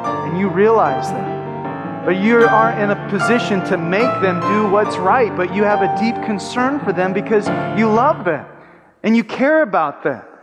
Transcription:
<<
  \new Staff \with { instrumentName = "Upright piano" } { \time 3/4 \key d \minor \tempo 4 = 72 <d'' bes'' d'''>4 <g' e'' g''>4. r8 | <g'' d''' g'''>4 <f'' d''' f'''>4 <e'' e'''>8 <c'' c'''>8 | <d'' bes'' d'''>4 <g' d'' g''>4. r8 | <d, a, f a d' f' f''>8 r2 r8 | }
  \new Staff \with { instrumentName = "Upright piano" } { \clef bass \time 3/4 \key d \minor g,,16 g16 e'16 bes16 d,16 g16 e'16 bes16 a,,16 e16 cis'16 a16 | d,16 f16 d'16 a16 a,16 f16 d'16 a16 bes,,16 f16 d'16 bes16 | g,,16 g16 d'16 bes16 d,16 g16 d'16 bes16 a,,16 e16 cis'16 a16 | r2. | }
>>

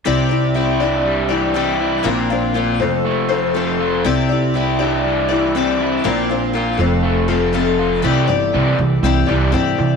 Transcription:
<<
  \new Staff \with { instrumentName = "Twelve-string acoustic guitar" } { \time 4/4 \key c \major \tempo 4 = 120 <c' e' g' d''>8 <e' g' d''>8 <c' e' g' d''>8 <e' g' d''>4 <e' g' d''>8 <c' e' g' d''>4 | <bes, bes c' d' f'>8 <c' d' f'>8 <bes c' d' f'>8 <f' a' c''>4 <f' a' c''>8 <c' f' a' c''>4 | <c' e' g' d''>8 <e' g' d''>8 <c' e' g' d''>8 <e' g' d''>4 <e' g' d''>8 <c' e' g' d''>4 | <bes, bes c' d' f'>8 <c' d' f'>8 <bes c' d' f'>8 <a c' f' a'>4 <a c' f' a'>8 <a c' f' a'>4 |
<c' e' g' d''>8 <e' g' d''>4. <c' e' g' d''>8 <e' g' d''>8 <c' e' g' d''>4 | }
  \new Staff \with { instrumentName = "Overdriven electric guitar" } { \clef bass \time 4/4 \key c \major c4 e'8 d'8 g8 e8 g8 e'8 | bes,4 f'8 f,8 a8 f8 a8 f'8 | c4 e'8 d'8 g8 e8 g8 e'8 | bes,4 f'8 f,8 a8 f8 a8 f'8 |
<c e g>8 <c e>8 <c e g>8 <c e>8 <c e>8 <c e g>8 <c e>8 <c e>8 | }
  \new Staff \with { instrumentName = "Upright bass" } { \clef bass \time 4/4 \key c \major c,1 | bes,,4. f,,2~ f,,8 | c,1 | bes,,4. f,,2~ f,,8 |
c,8 g,,8 c,8 c,8 c,8 c,8 g,8 c8 | }
>>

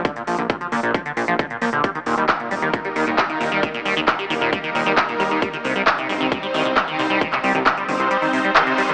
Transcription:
<<
  \new Staff \with { instrumentName = "Acid bass" } { \clef bass \time 4/4 \key c \minor \tempo 4 = 134 d16 bes,16 f16 d16 bes,16 f16 d16 bes,16 f16 d16 bes,16 f16 d16 bes,16 f16 d16 | g16 ees16 bes,16 g16 ees16 bes,16 g16 ees16 bes,16 g16 ees16 bes,16 g16 ees16 bes,16 g16 | ees16 bes,16 g16 ees16 bes,16 g16 ees16 bes,16 g16 ees16 bes,16 g16 ees16 bes,16 g16 ees16 | g16 ees16 c16 g16 ees16 c16 g16 ees16 c16 g16 ees16 c16 g16 ees16 c16 g16 |
ees16 c16 g16 ees16 c16 g16 ees16 c16 g16 ees16 c16 g16 ees16 c16 g16 ees16 | }
  \new Staff \with { instrumentName = "Analog synth bass" } { \clef bass \time 4/4 \key c \minor r8 bes,,16 bes,,16 r8 bes,16 bes,,16 r8 bes,,16 bes,,16 r8 bes,16 bes,,16 | r8 ees,16 ees,16 r8 ees,,16 ees,16 r8 ees,16 ees,16 r8 ees,16 ees,16 | r8 ees,16 ees,16 r8 ees,,16 ees,16 r8 ees,16 ees,16 r8 ees,16 ees,16 | r8 c,16 c,16 r8 g,,16 c,16 r8 c,16 c,16 r8 c,16 c,16 |
r8 c,16 c,16 r8 g,,16 c,16 r2 | }
  \new DrumStaff \with { instrumentName = "Drums" } \drummode { \time 4/4 <hh bd>16 hh16 hho16 hh16 <hh bd>16 hh16 hho16 hh16 <hh bd>16 hh16 hho16 hh16 <hh bd>16 hh16 hho16 hh16 | <hh bd>16 hh16 hho16 hh16 <hc hh bd>16 hh16 hho16 hh16 <hh bd>16 hh16 hho16 hh16 <hc hh bd>16 hh16 hho16 hh16 | <hh bd>16 hh16 hho16 hh16 <hc hh bd>16 hh16 hho16 hh16 <hh bd>16 hh16 hho16 hh16 <hc hh bd>16 hh16 hho16 hh16 | <hh bd>16 hh16 hho16 hh16 <hc hh bd>16 hh16 hho16 hh16 <hh bd>16 hh16 hho16 hh16 <hc hh bd>16 hh16 hho16 hh16 |
<hh bd>16 <hc hh>16 hho16 hh16 <hc hh bd>16 hh16 hho16 hh16 hh16 hho16 hho16 hh16 <hc hh>16 hh16 hho16 hh16 | }
>>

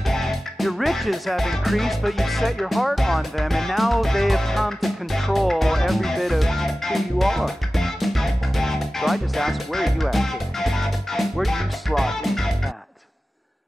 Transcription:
<<
  \new Staff \with { instrumentName = "Overdriven electric guitar" } { \time 4/4 \key d \dorian \tempo 4 = 113 <g' a' e''>8 r4 <g' a' e''>16 r8. <g' a' e''>16 r8 <g' a' e''>16 r8 | <g' c'' e''>8 r4 <g' c'' e''>16 r8. <g' c'' g''>16 r8. <g' c'' e''>16 r16 | <g' c'' e''>8 r4 <g' c'' e''>16 r8. <g' c'' e''>8 r16 <g' c'' e''>16 r8 | <a' c'' f''>8 r16 <a' c'' f''>16 r8 <a' c'' g''>16 r8. <a' c'' f''>16 r8 <a' c'' f''>8 r16 |
<a' c'' g''>16 r8 <a' c'' g''>16 r8 <a' c'' f''>16 r8 <a' c'' f''>16 r8 <a' c'' g''>16 r8 <a' c'' f''>16 | <a' b' f''>16 r8 <a' b' f''>16 r8 <a' b' g''>16 r8. <a' b' f''>8 r16 <a' b' f''>16 r8 | }
  \new Staff \with { instrumentName = "Fingered electric bass" } { \clef bass \time 4/4 \key d \dorian f,,8. r8. e,,8 r8. g,,16 a,,8 a,,16 r16 | a,,8. r8. c,8 r8 a,,16 r8. c,16 g,,16 | a,,8. r8. g,,8 a,,16 r16 c,16 c,16 a,16 e,16 r16 c,16 | d,8. r8 c,16 r16 d,16 r8 f,16 r8 d,16 b,,16 c,16 |
d,8. r8 c,16 r16 d,16 r8 c,16 r16 c,16 r16 f,,16 r16 | g,,8. r8 f,,16 r16 g,,16 r8 a,,16 r8 g,,16 g,,16 f,,16 | }
  \new DrumStaff \with { instrumentName = "Drums" } \drummode { \time 4/4 <hh bd>16 sn16 hh8 <hh sn>8 hh16 sn16 hh8 <hh bd>16 bd16 <hh sn>16 sn16 hh16 sn16 | <hh bd>16 sn16 hh8 <hh sn>8 <hh bd>16 sn16 hh16 bd16 <hh bd>8 <hh sn>16 <bd sn>16 <hh bd>16 sn16 | <hh bd>16 sn16 hh8 <hh sn>8 hh8 hh8 <hh bd>16 bd16 <hh sn>16 sn16 hho16 sn16 | <hh bd>16 sn16 hh8 <hh sn>8 <hh bd>16 sn16 hh16 bd16 <hh bd>8 <hh sn>16 <bd sn>16 <hh bd>16 sn16 |
<hh bd>16 sn16 hh8 <hh sn>8 hh16 sn16 hh8 <hh bd>16 bd16 <hh sn>16 sn16 hh16 sn16 | <hh bd>16 sn16 hh8 <hh sn>8 <hh bd>8 hh16 bd16 <hh bd>8 <hh sn>16 <bd sn>16 <hh bd>16 sn16 | }
>>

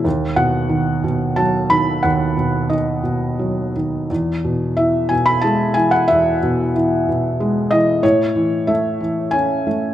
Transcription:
<<
  \new Staff \with { instrumentName = "Felt piano" } { \time 3/4 \key e \major \tempo 4 = 91 r8 fis''4. a''8 b''8 | fis''4 dis''4. r8 | r4 e''8 gis''16 b''16 a''8 gis''16 fis''16 | e''2~ e''8 dis''8 |
cis''4 e''4 gis''4 | }
  \new Staff \with { instrumentName = "Felt piano" } { \clef bass \time 3/4 \key e \major dis,8 b,8 dis8 b,8 fis8 dis8 | dis,8 b,8 dis8 b,8 fis8 dis8 | e,8 b,8 e8 b,8 gis8 e8 | e,8 b,8 e8 b,8 gis8 e8 |
a,8 e8 a8 e8 cis'8 a8 | }
>>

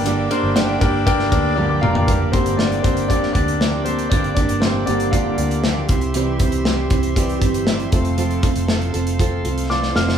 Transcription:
<<
  \new Staff \with { instrumentName = "Tonewheel organ" } { \time 4/4 \key g \minor \tempo 4 = 118 << { <d'' d'''>1 | <d'' d'''>1~ | <d'' d'''>2.~ <d'' d'''>8 <c'' c'''>8~ | <c'' c'''>1~ |
<c'' c'''>1 | } \\ { <bes' g''>1 | <bes' g''>1~ | <bes' g''>2.~ <bes' g''>8 <g' e''>8~ | <g' e''>2.~ <g' e''>8 <a' f''>8~ |
<a' f''>1 | } >> }
  \new Staff \with { instrumentName = "Grand piano" } { \time 4/4 \key g \minor << { <d' bes' g''>8 <d' bes' c''>8 <d' bes' g''>8 <d' bes' g''>8 <d' bes' g''>8 <d' bes' d''>8 r16 <a'' d'''>16 bes''16 <d'' g''>16~ | <d'' g''>16 r2. r8. | r1 | r1 |
r1 | } \\ { r2. <d' d''>8 <f' f''>8 | <bes bes'>8 <c' c''>8 <d' d''>8 <c' c''>8 <d' d''>8 <d' d''>4 <c' c''>8 | <d' d''>8 <d' d''>8 <c' c''>8 <d' d''>8 <f' f''>4. r8 | r1 |
r2. <d'' d'''>8 <f'' f'''>8 | } >> }
  \new Staff \with { instrumentName = "Grand piano" } { \clef bass \time 4/4 \key g \minor g,4 r2. | r8 <d g bes>8 r2. | r4. <d g bes>2 r8 | <e g c'>4. r8 <e g c'>8 r4 <f a c'>8~ |
<f a c'>4 r2. | }
  \new Staff \with { instrumentName = "Steel-string acoustic guitar" } { \time 4/4 \key g \minor <g, d g bes d' g'>8 <g bes d' g'>8 <g, d g bes d' g'>8 <g bes d' g'>8 <g bes d' g'>8 <g bes d' g'>8 <g, d g bes d' g'>8 <g bes d' g'>8 | <g, d g bes d' g'>8 <g bes d' g'>8 <g bes d' g'>8 <g bes d' g'>8 <g, d g bes d' g'>8 <g bes d' g'>8 <g bes d' g'>8 <g bes d' g'>8 | <g, d g bes d' g'>8 <g bes d' g'>8 <g bes d' g'>8 <g bes d' g'>8 <g, d g bes d' g'>8 <g bes d' g'>8 <g bes d' g'>8 <c' e' g'>8 | <c g c' e' g'>8 <c' e' g'>8 <g c' e' g'>8 <c' e' g'>8 <c g c' e' g'>8 <c' e' g'>8 <g c' e' g'>8 <c' f' a'>8 |
<f c' f' a'>8 <c' f' a'>8 <f c' f' a'>8 <c' f' a'>8 <f c' f' a'>8 <c' f' a'>8 <f c' f' a'>8 <c' f' a'>8 | }
  \new Staff \with { instrumentName = "Fingered electric bass" } { \clef bass \time 4/4 \key g \minor g,,8 r16 g,,8. g,,4 d,4 f,,8 | g,,8. g,,8. g,,4 d,4. | g,,8. g,,8. g,,4 d,4 c,8~ | c,8. c,8. c,4 g,,4 f,,8~ |
f,,8 r16 f,,8. f,,4 c,4 f,,8 | }
  \new DrumStaff \with { instrumentName = "Drums" } \drummode { \time 4/4 <hhp cymr>8 cymr8 <cymr sn>8 <bd cymr>8 <bd cymr>16 sn16 <bd cymr>8 tommh8 toml16 tomfh16 | <hh bd>8 <hh bd>16 hh16 sn16 hh16 <hh bd>16 hh16 <hh bd>16 sn16 <hh bd>16 hh16 sn8 hh16 hh16 | <hh bd>16 hh16 <hh bd>16 hh16 sn8 hh16 hh16 <hh bd>8 hh16 hh16 sn8 <hh bd>16 hh16 | hh8 <hh bd>16 hh16 sn8 <hh bd>16 hh16 <hh bd>16 hh16 <hh bd>16 hh16 sn16 hh16 <hh bd>16 hh16 |
hh16 hh16 <hh bd>16 hh16 sn16 hh16 hh16 hh16 <hh bd>8 hh16 hh16 sn16 sn16 sn16 sn16 | }
>>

